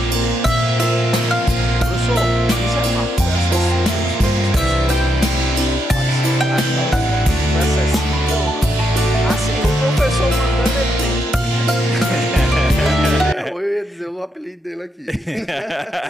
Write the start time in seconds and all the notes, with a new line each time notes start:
Already playing: A#1 A#2 F3 A#3 C4 F4 A#4 C5 D5
0.11 A#3 C4 F4, muted overdriven electric guitar stroke, ride, shaker
0.44 A#2 E5, kick, ride, shaker
0.62 A#3 C4 F4
0.79 F3 A#3 C4 F4 A#4 C5 E5, ride, shaker
0.96 A#3 C4 F4
1.13 A#2 F3 A#3 C4 F4, snare, ride, shaker
1.30 A#3 C4 F4 F5
1.47 A#1 F3 A#3 C4 F4, kick, ride, shaker
1.64 A#3 C4 F4
1.81 A#1 A#2 F3 A#3 C4 F4 A#4 C5 F5, kick, ride, shaker
2.15 F3 A#3 C4 F4 A#4 C5 E5, ride, shaker
2.49 A#2 F3 A#3 C4 F4 D5, snare, ride, shaker
2.66 A#3 C4 F4
2.83 C4 F4, muted overdriven electric guitar stroke, ride, shaker
2.88 A#3
3.18 F2 G5, kick, ride, shaker
3.35 A#3 C4 F4
3.51 F3 A#3 C4 F4 A#4 C5 A5, ride, shaker
3.69 A#3 C4 F4 G5
3.86 A#2 F3 A#3 C4 F4 E5, snare, ride, shaker
4.03 A#3 C4 F4
4.20 G2 F3 A#3 C4 F4 C5, kick, ride, shaker
4.38 A#3 C4 F4
4.54 C2 C3 E3 G3 C4 D4 E4 G4 C5 D5 E5, kick, crash, shaker
4.88 E3 G3 C4 D4 E4 C5 D5 G5, ride, shaker
5.22 C3 E3 G3 C4 E4, snare, ride, shaker
5.40 G3 C4 E4
5.56 G3 D4 E4, muted overdriven electric guitar stroke, ride, shaker
5.90 C3 A5, kick, ride, shaker
6.09 G3 C4 E4
6.24 E3 G3 C4 D4 E4 C5 D5, ride, shaker
6.41 C4 E4 G5
6.45 G3
6.58 C3 E3 G3 C4 D4 E4, snare, ride, shaker
6.76 G3 C4 E4
6.92 A1 E3 G3 C4 D4 E4 F#5, kick, ride, shaker
7.10 G3 C4 E4
7.25 D2 D3 A3 D4 F#4 A4 D5, kick, ride, shaker
7.61 D3 A3 D4 F#4 A4 D5, ride, shaker
7.92 D3 G#5, snare, ride, shaker
7.96 A3 D4 F#4 A5
8.12 A3 D4 F#4 B5
8.27 A3 D4 F#4, muted overdriven electric guitar stroke, ride, shaker
8.31 E5
8.47 A5
8.62 A1 E5, kick, ride, shaker
8.79 A3 D4 F#4 A5
8.96 D3 A3 D4 F#4 A4 D5, ride, shaker
9.14 A3 D4 F#4 E5
9.29 D3 A3 D4 F#4 D5, snare, ride, shaker
9.47 A3 D4 F#4
9.62 D3 A3 D4 F#4 A4 C5, kick, ride
9.66 F#4, shaker
9.81 A3 D4 F#4
9.97 A#1 A#2 F3 A#3 C4 F4 A#4 C5 D5, kick, ride, shaker
10.30 F3 A#3 C4 F4 A#4 C5 E5, ride, shaker
10.34 F4
10.65 A#2 F3 A#3 C4 F4, snare, ride, shaker
10.83 A#3 C4 F4
10.99 A#3 C4 F4, muted overdriven electric guitar stroke, ride, shaker
11.33 A#2 F5, kick, ride, shaker
11.51 A#3 C4 F4
11.67 F3 A#3 C4 F4 A#4 C5 F5, ride, shaker
11.85 A#3 C4 F4
12.01 A#2 F3 A#3 C4 F4 F5, snare, ride, shaker
12.20 A#3 C4 F4
12.36 C2 F3 A#3 C4 F4, kick, ride, shaker
12.52 C4 F4 D5
12.56 A#3
12.70 D2 D3 A3 D4 G4 A4 D5, kick, ride, shaker
12.86 E5
13.04 D3 A3 D4 G4 A4 D5, ride, shaker
13.20 F#5